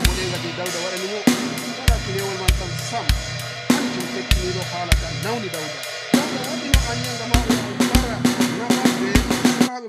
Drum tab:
CC |x-x-x-x-x-x-x-x-|x-x-x-x-x-x-x-x-|x-x-x-x-x-x-x-x-|----------------|
SD |--------o-------|--------o-------|--------o-------|oo-oo-oo-oo-oooo|
BD |o-----------o---|o---o-------o---|o-----------o---|o---o-------o---|